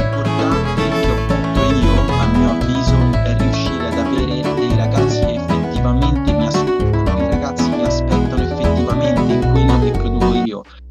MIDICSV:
0, 0, Header, 1, 6, 480
1, 0, Start_track
1, 0, Key_signature, 3, "major"
1, 0, Tempo, 262009
1, 1896, Time_signature, 4, 2, 24, 8
1, 19152, End_track
2, 0, Start_track
2, 0, Title_t, "Fiddle"
2, 0, Program_c, 0, 110
2, 456, Note_on_c, 0, 68, 100
2, 712, Note_on_c, 0, 69, 107
2, 740, Note_off_c, 0, 68, 0
2, 929, Note_off_c, 0, 69, 0
2, 940, Note_on_c, 0, 69, 99
2, 1171, Note_off_c, 0, 69, 0
2, 1191, Note_on_c, 0, 68, 107
2, 1403, Note_off_c, 0, 68, 0
2, 1412, Note_on_c, 0, 69, 109
2, 1647, Note_off_c, 0, 69, 0
2, 1671, Note_on_c, 0, 69, 98
2, 2223, Note_off_c, 0, 69, 0
2, 2849, Note_on_c, 0, 73, 106
2, 3109, Note_on_c, 0, 69, 108
2, 3137, Note_off_c, 0, 73, 0
2, 3334, Note_off_c, 0, 69, 0
2, 3345, Note_on_c, 0, 71, 101
2, 3617, Note_on_c, 0, 73, 103
2, 3644, Note_off_c, 0, 71, 0
2, 3833, Note_off_c, 0, 73, 0
2, 3845, Note_on_c, 0, 68, 106
2, 4079, Note_on_c, 0, 64, 88
2, 4106, Note_off_c, 0, 68, 0
2, 4429, Note_off_c, 0, 64, 0
2, 19152, End_track
3, 0, Start_track
3, 0, Title_t, "Resonator guitar played with a steel bar"
3, 0, Program_c, 1, 25
3, 0, Note_on_c, 1, 73, 97
3, 2360, Note_off_c, 1, 73, 0
3, 2382, Note_on_c, 1, 73, 93
3, 4479, Note_off_c, 1, 73, 0
3, 4544, Note_on_c, 1, 76, 91
3, 5717, Note_off_c, 1, 76, 0
3, 5739, Note_on_c, 1, 76, 94
3, 7107, Note_off_c, 1, 76, 0
3, 7424, Note_on_c, 1, 68, 87
3, 7588, Note_off_c, 1, 68, 0
3, 7601, Note_on_c, 1, 65, 78
3, 7649, Note_on_c, 1, 66, 95
3, 7660, Note_off_c, 1, 65, 0
3, 7887, Note_off_c, 1, 66, 0
3, 7892, Note_on_c, 1, 62, 74
3, 8115, Note_off_c, 1, 62, 0
3, 8129, Note_on_c, 1, 64, 77
3, 8367, Note_off_c, 1, 64, 0
3, 8380, Note_on_c, 1, 66, 96
3, 8613, Note_on_c, 1, 62, 81
3, 8623, Note_off_c, 1, 66, 0
3, 8849, Note_off_c, 1, 62, 0
3, 8865, Note_on_c, 1, 59, 91
3, 9082, Note_off_c, 1, 59, 0
3, 9101, Note_on_c, 1, 61, 90
3, 9334, Note_off_c, 1, 61, 0
3, 9353, Note_on_c, 1, 62, 85
3, 9566, Note_off_c, 1, 62, 0
3, 9576, Note_on_c, 1, 59, 97
3, 9667, Note_off_c, 1, 59, 0
3, 9824, Note_on_c, 1, 61, 78
3, 10031, Note_off_c, 1, 61, 0
3, 10053, Note_on_c, 1, 61, 87
3, 10289, Note_off_c, 1, 61, 0
3, 10323, Note_on_c, 1, 59, 93
3, 10531, Note_off_c, 1, 59, 0
3, 10551, Note_on_c, 1, 59, 94
3, 11225, Note_off_c, 1, 59, 0
3, 11274, Note_on_c, 1, 61, 95
3, 11497, Note_on_c, 1, 62, 96
3, 11509, Note_off_c, 1, 61, 0
3, 11742, Note_on_c, 1, 64, 86
3, 11756, Note_off_c, 1, 62, 0
3, 11977, Note_off_c, 1, 64, 0
3, 11985, Note_on_c, 1, 66, 105
3, 12198, Note_off_c, 1, 66, 0
3, 12220, Note_on_c, 1, 66, 110
3, 12671, Note_off_c, 1, 66, 0
3, 12702, Note_on_c, 1, 64, 101
3, 12920, Note_off_c, 1, 64, 0
3, 12953, Note_on_c, 1, 62, 89
3, 13180, Note_off_c, 1, 62, 0
3, 13183, Note_on_c, 1, 61, 86
3, 13418, Note_on_c, 1, 59, 101
3, 13423, Note_off_c, 1, 61, 0
3, 13865, Note_off_c, 1, 59, 0
3, 13890, Note_on_c, 1, 61, 90
3, 14151, Note_on_c, 1, 62, 96
3, 14153, Note_off_c, 1, 61, 0
3, 14384, Note_on_c, 1, 64, 102
3, 14387, Note_off_c, 1, 62, 0
3, 14854, Note_on_c, 1, 66, 96
3, 14876, Note_off_c, 1, 64, 0
3, 15089, Note_off_c, 1, 66, 0
3, 15118, Note_on_c, 1, 68, 94
3, 15330, Note_off_c, 1, 68, 0
3, 15337, Note_on_c, 1, 66, 115
3, 15588, Note_on_c, 1, 62, 78
3, 15596, Note_off_c, 1, 66, 0
3, 15803, Note_off_c, 1, 62, 0
3, 15821, Note_on_c, 1, 64, 100
3, 16066, Note_on_c, 1, 66, 97
3, 16078, Note_off_c, 1, 64, 0
3, 16282, Note_off_c, 1, 66, 0
3, 16310, Note_on_c, 1, 62, 95
3, 16538, Note_off_c, 1, 62, 0
3, 16568, Note_on_c, 1, 61, 113
3, 16774, Note_off_c, 1, 61, 0
3, 16788, Note_on_c, 1, 66, 92
3, 17017, Note_off_c, 1, 66, 0
3, 17038, Note_on_c, 1, 64, 95
3, 17252, Note_off_c, 1, 64, 0
3, 17259, Note_on_c, 1, 66, 105
3, 17492, Note_off_c, 1, 66, 0
3, 17503, Note_on_c, 1, 69, 105
3, 17981, Note_off_c, 1, 69, 0
3, 17988, Note_on_c, 1, 68, 106
3, 18200, Note_off_c, 1, 68, 0
3, 18208, Note_on_c, 1, 66, 104
3, 18892, Note_off_c, 1, 66, 0
3, 18956, Note_on_c, 1, 66, 99
3, 19152, Note_off_c, 1, 66, 0
3, 19152, End_track
4, 0, Start_track
4, 0, Title_t, "Five-string banjo"
4, 0, Program_c, 2, 105
4, 0, Note_on_c, 2, 64, 64
4, 231, Note_on_c, 2, 61, 54
4, 454, Note_on_c, 2, 57, 62
4, 690, Note_off_c, 2, 61, 0
4, 712, Note_on_c, 2, 61, 64
4, 934, Note_off_c, 2, 64, 0
4, 942, Note_on_c, 2, 64, 67
4, 1135, Note_off_c, 2, 57, 0
4, 1174, Note_off_c, 2, 61, 0
4, 1196, Note_on_c, 2, 61, 65
4, 1426, Note_on_c, 2, 57, 68
4, 1679, Note_on_c, 2, 69, 62
4, 1855, Note_off_c, 2, 61, 0
4, 1896, Note_off_c, 2, 64, 0
4, 1904, Note_on_c, 2, 64, 66
4, 2102, Note_off_c, 2, 57, 0
4, 2155, Note_on_c, 2, 57, 63
4, 2337, Note_off_c, 2, 69, 0
4, 2385, Note_on_c, 2, 69, 68
4, 2616, Note_off_c, 2, 57, 0
4, 2638, Note_on_c, 2, 57, 73
4, 2865, Note_off_c, 2, 64, 0
4, 2872, Note_on_c, 2, 64, 66
4, 3062, Note_off_c, 2, 69, 0
4, 3114, Note_on_c, 2, 69, 59
4, 3297, Note_off_c, 2, 57, 0
4, 3341, Note_off_c, 2, 64, 0
4, 3348, Note_on_c, 2, 64, 63
4, 3598, Note_on_c, 2, 61, 57
4, 3776, Note_off_c, 2, 69, 0
4, 3824, Note_off_c, 2, 61, 0
4, 3829, Note_on_c, 2, 59, 79
4, 4071, Note_off_c, 2, 64, 0
4, 4079, Note_on_c, 2, 64, 68
4, 4283, Note_off_c, 2, 59, 0
4, 4305, Note_on_c, 2, 59, 65
4, 4534, Note_off_c, 2, 64, 0
4, 4556, Note_on_c, 2, 64, 57
4, 4765, Note_off_c, 2, 64, 0
4, 4787, Note_on_c, 2, 64, 70
4, 4983, Note_off_c, 2, 59, 0
4, 5034, Note_on_c, 2, 59, 63
4, 5240, Note_off_c, 2, 64, 0
4, 5262, Note_on_c, 2, 64, 60
4, 5491, Note_off_c, 2, 59, 0
4, 5513, Note_on_c, 2, 59, 58
4, 5724, Note_off_c, 2, 64, 0
4, 5741, Note_off_c, 2, 59, 0
4, 5746, Note_on_c, 2, 64, 67
4, 6224, Note_on_c, 2, 69, 63
4, 6423, Note_off_c, 2, 64, 0
4, 6474, Note_on_c, 2, 57, 72
4, 6710, Note_on_c, 2, 64, 70
4, 6903, Note_off_c, 2, 69, 0
4, 6961, Note_on_c, 2, 69, 69
4, 7136, Note_off_c, 2, 57, 0
4, 7163, Note_off_c, 2, 64, 0
4, 7185, Note_on_c, 2, 64, 61
4, 7429, Note_on_c, 2, 61, 53
4, 7620, Note_off_c, 2, 69, 0
4, 7660, Note_off_c, 2, 61, 0
4, 7663, Note_off_c, 2, 64, 0
4, 8159, Note_on_c, 2, 57, 71
4, 8164, Note_on_c, 2, 62, 73
4, 8170, Note_on_c, 2, 66, 64
4, 8260, Note_off_c, 2, 57, 0
4, 8262, Note_off_c, 2, 62, 0
4, 8266, Note_off_c, 2, 66, 0
4, 9111, Note_on_c, 2, 57, 60
4, 9115, Note_on_c, 2, 62, 63
4, 9121, Note_on_c, 2, 66, 71
4, 9217, Note_off_c, 2, 57, 0
4, 9217, Note_off_c, 2, 62, 0
4, 9221, Note_off_c, 2, 66, 0
4, 10071, Note_on_c, 2, 59, 76
4, 10086, Note_on_c, 2, 64, 71
4, 10123, Note_off_c, 2, 64, 0
4, 10177, Note_off_c, 2, 59, 0
4, 11028, Note_on_c, 2, 59, 66
4, 11039, Note_on_c, 2, 64, 64
4, 11076, Note_off_c, 2, 64, 0
4, 11135, Note_off_c, 2, 59, 0
4, 11985, Note_on_c, 2, 57, 75
4, 11996, Note_on_c, 2, 62, 67
4, 11997, Note_on_c, 2, 66, 76
4, 12094, Note_off_c, 2, 57, 0
4, 12096, Note_off_c, 2, 62, 0
4, 12099, Note_off_c, 2, 66, 0
4, 12949, Note_on_c, 2, 57, 67
4, 12957, Note_on_c, 2, 62, 64
4, 12967, Note_on_c, 2, 66, 64
4, 13055, Note_off_c, 2, 57, 0
4, 13060, Note_off_c, 2, 62, 0
4, 13062, Note_off_c, 2, 66, 0
4, 13903, Note_on_c, 2, 59, 70
4, 13911, Note_on_c, 2, 64, 75
4, 13948, Note_off_c, 2, 64, 0
4, 14011, Note_off_c, 2, 59, 0
4, 14874, Note_on_c, 2, 59, 66
4, 14882, Note_on_c, 2, 64, 61
4, 14919, Note_off_c, 2, 64, 0
4, 14977, Note_off_c, 2, 59, 0
4, 15828, Note_on_c, 2, 59, 68
4, 15842, Note_on_c, 2, 64, 71
4, 15878, Note_off_c, 2, 64, 0
4, 15936, Note_off_c, 2, 59, 0
4, 16796, Note_on_c, 2, 59, 63
4, 16804, Note_on_c, 2, 64, 67
4, 16840, Note_off_c, 2, 64, 0
4, 16899, Note_off_c, 2, 59, 0
4, 17748, Note_on_c, 2, 59, 75
4, 17755, Note_on_c, 2, 63, 68
4, 17764, Note_on_c, 2, 66, 79
4, 17855, Note_off_c, 2, 59, 0
4, 17857, Note_off_c, 2, 63, 0
4, 17859, Note_off_c, 2, 66, 0
4, 18711, Note_on_c, 2, 59, 73
4, 18720, Note_on_c, 2, 63, 69
4, 18728, Note_on_c, 2, 66, 71
4, 18815, Note_off_c, 2, 59, 0
4, 18821, Note_off_c, 2, 63, 0
4, 18822, Note_off_c, 2, 66, 0
4, 19152, End_track
5, 0, Start_track
5, 0, Title_t, "Steel-string acoustic guitar"
5, 0, Program_c, 3, 25
5, 0, Note_on_c, 3, 45, 98
5, 451, Note_on_c, 3, 52, 79
5, 466, Note_on_c, 3, 57, 74
5, 476, Note_on_c, 3, 61, 79
5, 486, Note_on_c, 3, 64, 84
5, 680, Note_off_c, 3, 64, 0
5, 693, Note_off_c, 3, 52, 0
5, 701, Note_off_c, 3, 57, 0
5, 702, Note_on_c, 3, 64, 60
5, 706, Note_off_c, 3, 61, 0
5, 736, Note_on_c, 3, 61, 52
5, 893, Note_off_c, 3, 45, 0
5, 925, Note_off_c, 3, 64, 0
5, 942, Note_off_c, 3, 61, 0
5, 944, Note_on_c, 3, 40, 99
5, 1407, Note_on_c, 3, 52, 77
5, 1422, Note_on_c, 3, 57, 83
5, 1431, Note_on_c, 3, 61, 82
5, 1442, Note_on_c, 3, 64, 99
5, 1855, Note_off_c, 3, 40, 0
5, 1869, Note_off_c, 3, 52, 0
5, 1877, Note_off_c, 3, 57, 0
5, 1881, Note_off_c, 3, 61, 0
5, 1887, Note_off_c, 3, 64, 0
5, 1902, Note_on_c, 3, 45, 93
5, 2360, Note_on_c, 3, 52, 90
5, 2374, Note_on_c, 3, 57, 93
5, 2384, Note_on_c, 3, 61, 92
5, 2397, Note_on_c, 3, 64, 83
5, 2814, Note_off_c, 3, 45, 0
5, 2826, Note_off_c, 3, 52, 0
5, 2833, Note_off_c, 3, 57, 0
5, 2838, Note_off_c, 3, 61, 0
5, 2844, Note_on_c, 3, 40, 104
5, 2845, Note_off_c, 3, 64, 0
5, 3328, Note_on_c, 3, 52, 83
5, 3342, Note_on_c, 3, 57, 90
5, 3357, Note_on_c, 3, 61, 88
5, 3364, Note_on_c, 3, 64, 102
5, 3553, Note_off_c, 3, 64, 0
5, 3573, Note_off_c, 3, 52, 0
5, 3575, Note_on_c, 3, 64, 69
5, 3580, Note_off_c, 3, 57, 0
5, 3588, Note_off_c, 3, 61, 0
5, 3609, Note_on_c, 3, 61, 50
5, 3765, Note_off_c, 3, 40, 0
5, 3803, Note_off_c, 3, 64, 0
5, 3808, Note_on_c, 3, 40, 101
5, 3820, Note_off_c, 3, 61, 0
5, 4291, Note_on_c, 3, 52, 91
5, 4309, Note_on_c, 3, 56, 89
5, 4318, Note_on_c, 3, 59, 82
5, 4323, Note_on_c, 3, 64, 88
5, 4510, Note_off_c, 3, 64, 0
5, 4532, Note_on_c, 3, 64, 69
5, 4535, Note_off_c, 3, 52, 0
5, 4544, Note_off_c, 3, 56, 0
5, 4544, Note_off_c, 3, 59, 0
5, 4566, Note_on_c, 3, 59, 51
5, 4728, Note_off_c, 3, 40, 0
5, 4762, Note_off_c, 3, 64, 0
5, 4779, Note_off_c, 3, 59, 0
5, 4782, Note_on_c, 3, 47, 103
5, 5255, Note_on_c, 3, 52, 72
5, 5268, Note_on_c, 3, 56, 100
5, 5279, Note_on_c, 3, 59, 83
5, 5286, Note_on_c, 3, 64, 109
5, 5469, Note_off_c, 3, 64, 0
5, 5491, Note_on_c, 3, 64, 66
5, 5498, Note_off_c, 3, 52, 0
5, 5501, Note_off_c, 3, 59, 0
5, 5504, Note_off_c, 3, 56, 0
5, 5523, Note_on_c, 3, 59, 56
5, 5695, Note_off_c, 3, 47, 0
5, 5722, Note_off_c, 3, 64, 0
5, 5735, Note_on_c, 3, 45, 100
5, 5737, Note_off_c, 3, 59, 0
5, 6201, Note_on_c, 3, 52, 74
5, 6214, Note_on_c, 3, 57, 100
5, 6232, Note_on_c, 3, 61, 89
5, 6233, Note_on_c, 3, 64, 92
5, 6652, Note_off_c, 3, 45, 0
5, 6668, Note_off_c, 3, 52, 0
5, 6674, Note_off_c, 3, 57, 0
5, 6683, Note_off_c, 3, 61, 0
5, 6684, Note_off_c, 3, 64, 0
5, 6694, Note_on_c, 3, 40, 95
5, 7164, Note_on_c, 3, 52, 86
5, 7177, Note_on_c, 3, 57, 84
5, 7188, Note_on_c, 3, 61, 88
5, 7195, Note_on_c, 3, 64, 105
5, 7390, Note_off_c, 3, 64, 0
5, 7412, Note_on_c, 3, 64, 63
5, 7413, Note_off_c, 3, 52, 0
5, 7419, Note_off_c, 3, 57, 0
5, 7420, Note_off_c, 3, 61, 0
5, 7442, Note_on_c, 3, 61, 48
5, 7612, Note_off_c, 3, 40, 0
5, 7643, Note_off_c, 3, 64, 0
5, 7654, Note_on_c, 3, 50, 94
5, 7657, Note_off_c, 3, 61, 0
5, 8090, Note_off_c, 3, 50, 0
5, 8112, Note_on_c, 3, 50, 81
5, 8133, Note_on_c, 3, 57, 98
5, 8141, Note_on_c, 3, 62, 88
5, 8149, Note_on_c, 3, 66, 99
5, 8348, Note_off_c, 3, 66, 0
5, 8367, Note_off_c, 3, 50, 0
5, 8370, Note_on_c, 3, 66, 72
5, 8377, Note_off_c, 3, 57, 0
5, 8381, Note_off_c, 3, 62, 0
5, 8403, Note_on_c, 3, 62, 55
5, 8601, Note_off_c, 3, 66, 0
5, 8614, Note_on_c, 3, 45, 105
5, 8618, Note_off_c, 3, 62, 0
5, 9082, Note_on_c, 3, 50, 97
5, 9097, Note_on_c, 3, 57, 83
5, 9109, Note_on_c, 3, 62, 104
5, 9116, Note_on_c, 3, 66, 104
5, 9314, Note_off_c, 3, 66, 0
5, 9332, Note_off_c, 3, 50, 0
5, 9335, Note_on_c, 3, 66, 66
5, 9339, Note_off_c, 3, 57, 0
5, 9345, Note_off_c, 3, 62, 0
5, 9366, Note_on_c, 3, 62, 46
5, 9532, Note_off_c, 3, 45, 0
5, 9564, Note_off_c, 3, 66, 0
5, 9569, Note_on_c, 3, 40, 93
5, 9579, Note_off_c, 3, 62, 0
5, 10043, Note_on_c, 3, 52, 86
5, 10061, Note_on_c, 3, 56, 83
5, 10070, Note_on_c, 3, 59, 77
5, 10080, Note_on_c, 3, 64, 97
5, 10278, Note_off_c, 3, 64, 0
5, 10292, Note_off_c, 3, 52, 0
5, 10300, Note_on_c, 3, 64, 62
5, 10301, Note_off_c, 3, 56, 0
5, 10305, Note_off_c, 3, 59, 0
5, 10337, Note_on_c, 3, 59, 56
5, 10489, Note_off_c, 3, 40, 0
5, 10526, Note_off_c, 3, 64, 0
5, 10545, Note_off_c, 3, 59, 0
5, 10551, Note_on_c, 3, 47, 101
5, 11003, Note_off_c, 3, 47, 0
5, 11023, Note_on_c, 3, 49, 80
5, 11479, Note_off_c, 3, 49, 0
5, 11497, Note_on_c, 3, 50, 94
5, 11949, Note_off_c, 3, 50, 0
5, 11971, Note_on_c, 3, 50, 88
5, 11979, Note_on_c, 3, 57, 87
5, 11990, Note_on_c, 3, 62, 86
5, 12008, Note_on_c, 3, 66, 100
5, 12196, Note_off_c, 3, 66, 0
5, 12216, Note_off_c, 3, 50, 0
5, 12218, Note_on_c, 3, 66, 71
5, 12220, Note_off_c, 3, 57, 0
5, 12225, Note_off_c, 3, 62, 0
5, 12251, Note_on_c, 3, 62, 56
5, 12445, Note_off_c, 3, 66, 0
5, 12456, Note_on_c, 3, 44, 99
5, 12461, Note_off_c, 3, 62, 0
5, 12915, Note_off_c, 3, 44, 0
5, 12940, Note_on_c, 3, 42, 96
5, 13397, Note_off_c, 3, 42, 0
5, 13412, Note_on_c, 3, 40, 91
5, 13886, Note_on_c, 3, 52, 74
5, 13900, Note_on_c, 3, 56, 81
5, 13905, Note_on_c, 3, 59, 99
5, 13915, Note_on_c, 3, 64, 95
5, 14121, Note_off_c, 3, 64, 0
5, 14133, Note_off_c, 3, 52, 0
5, 14140, Note_off_c, 3, 56, 0
5, 14143, Note_off_c, 3, 59, 0
5, 14143, Note_on_c, 3, 64, 66
5, 14169, Note_on_c, 3, 59, 58
5, 14330, Note_off_c, 3, 40, 0
5, 14367, Note_off_c, 3, 64, 0
5, 14381, Note_off_c, 3, 59, 0
5, 14391, Note_on_c, 3, 47, 98
5, 14856, Note_on_c, 3, 52, 78
5, 14871, Note_on_c, 3, 56, 88
5, 14880, Note_on_c, 3, 59, 88
5, 14889, Note_on_c, 3, 64, 97
5, 15094, Note_off_c, 3, 64, 0
5, 15098, Note_off_c, 3, 52, 0
5, 15106, Note_off_c, 3, 56, 0
5, 15110, Note_off_c, 3, 59, 0
5, 15116, Note_on_c, 3, 64, 62
5, 15148, Note_on_c, 3, 59, 53
5, 15299, Note_off_c, 3, 47, 0
5, 15334, Note_off_c, 3, 64, 0
5, 15350, Note_off_c, 3, 59, 0
5, 15354, Note_on_c, 3, 40, 93
5, 15821, Note_on_c, 3, 52, 85
5, 15835, Note_on_c, 3, 56, 85
5, 15848, Note_on_c, 3, 59, 98
5, 15855, Note_on_c, 3, 66, 82
5, 16045, Note_off_c, 3, 66, 0
5, 16060, Note_off_c, 3, 52, 0
5, 16067, Note_off_c, 3, 56, 0
5, 16067, Note_on_c, 3, 66, 67
5, 16074, Note_off_c, 3, 59, 0
5, 16101, Note_on_c, 3, 59, 54
5, 16261, Note_off_c, 3, 40, 0
5, 16289, Note_off_c, 3, 66, 0
5, 16298, Note_on_c, 3, 47, 103
5, 16306, Note_off_c, 3, 59, 0
5, 16778, Note_on_c, 3, 52, 87
5, 16794, Note_on_c, 3, 56, 91
5, 16801, Note_on_c, 3, 59, 89
5, 16813, Note_on_c, 3, 66, 87
5, 17006, Note_off_c, 3, 66, 0
5, 17019, Note_off_c, 3, 52, 0
5, 17027, Note_off_c, 3, 56, 0
5, 17028, Note_on_c, 3, 66, 63
5, 17031, Note_off_c, 3, 59, 0
5, 17064, Note_on_c, 3, 59, 54
5, 17213, Note_off_c, 3, 47, 0
5, 17250, Note_off_c, 3, 66, 0
5, 17263, Note_on_c, 3, 47, 91
5, 17268, Note_off_c, 3, 59, 0
5, 17733, Note_on_c, 3, 54, 83
5, 17751, Note_on_c, 3, 59, 94
5, 17759, Note_on_c, 3, 63, 94
5, 17768, Note_on_c, 3, 66, 98
5, 17968, Note_off_c, 3, 66, 0
5, 17977, Note_off_c, 3, 54, 0
5, 17985, Note_off_c, 3, 59, 0
5, 17989, Note_off_c, 3, 63, 0
5, 17990, Note_on_c, 3, 66, 63
5, 18024, Note_on_c, 3, 63, 54
5, 18175, Note_off_c, 3, 47, 0
5, 18211, Note_off_c, 3, 66, 0
5, 18220, Note_on_c, 3, 42, 100
5, 18228, Note_off_c, 3, 63, 0
5, 18692, Note_on_c, 3, 54, 82
5, 18707, Note_on_c, 3, 59, 82
5, 18714, Note_on_c, 3, 63, 99
5, 18720, Note_on_c, 3, 66, 100
5, 19134, Note_off_c, 3, 42, 0
5, 19152, Note_off_c, 3, 54, 0
5, 19152, Note_off_c, 3, 59, 0
5, 19152, Note_off_c, 3, 63, 0
5, 19152, Note_off_c, 3, 66, 0
5, 19152, End_track
6, 0, Start_track
6, 0, Title_t, "Upright bass"
6, 0, Program_c, 4, 32
6, 0, Note_on_c, 4, 33, 89
6, 629, Note_off_c, 4, 33, 0
6, 932, Note_on_c, 4, 28, 85
6, 1592, Note_off_c, 4, 28, 0
6, 1896, Note_on_c, 4, 33, 84
6, 2555, Note_off_c, 4, 33, 0
6, 2849, Note_on_c, 4, 32, 91
6, 3262, Note_off_c, 4, 32, 0
6, 3330, Note_on_c, 4, 30, 85
6, 3742, Note_off_c, 4, 30, 0
6, 3810, Note_on_c, 4, 28, 89
6, 4471, Note_off_c, 4, 28, 0
6, 4774, Note_on_c, 4, 37, 84
6, 5185, Note_off_c, 4, 37, 0
6, 5246, Note_on_c, 4, 35, 91
6, 5661, Note_off_c, 4, 35, 0
6, 5741, Note_on_c, 4, 33, 97
6, 6399, Note_off_c, 4, 33, 0
6, 6701, Note_on_c, 4, 40, 79
6, 7359, Note_off_c, 4, 40, 0
6, 7655, Note_on_c, 4, 38, 89
6, 8315, Note_off_c, 4, 38, 0
6, 8609, Note_on_c, 4, 33, 88
6, 9271, Note_off_c, 4, 33, 0
6, 9571, Note_on_c, 4, 40, 91
6, 10232, Note_off_c, 4, 40, 0
6, 10542, Note_on_c, 4, 35, 89
6, 11200, Note_off_c, 4, 35, 0
6, 11484, Note_on_c, 4, 38, 95
6, 12147, Note_off_c, 4, 38, 0
6, 12447, Note_on_c, 4, 37, 85
6, 12861, Note_off_c, 4, 37, 0
6, 12932, Note_on_c, 4, 38, 86
6, 13344, Note_off_c, 4, 38, 0
6, 13410, Note_on_c, 4, 40, 93
6, 14072, Note_off_c, 4, 40, 0
6, 14375, Note_on_c, 4, 35, 75
6, 15035, Note_off_c, 4, 35, 0
6, 15332, Note_on_c, 4, 40, 93
6, 15664, Note_off_c, 4, 40, 0
6, 15820, Note_on_c, 4, 40, 85
6, 16228, Note_off_c, 4, 40, 0
6, 16308, Note_on_c, 4, 38, 80
6, 16712, Note_off_c, 4, 38, 0
6, 16775, Note_on_c, 4, 37, 82
6, 17185, Note_off_c, 4, 37, 0
6, 17257, Note_on_c, 4, 35, 92
6, 17916, Note_off_c, 4, 35, 0
6, 18217, Note_on_c, 4, 30, 87
6, 18876, Note_off_c, 4, 30, 0
6, 19152, End_track
0, 0, End_of_file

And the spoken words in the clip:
importante che ho fatto io, a mio avviso, è riuscire ad avere dei ragazzi che effettivamente mi ascoltano, dei ragazzi che aspettano effettivamente quello che produco io.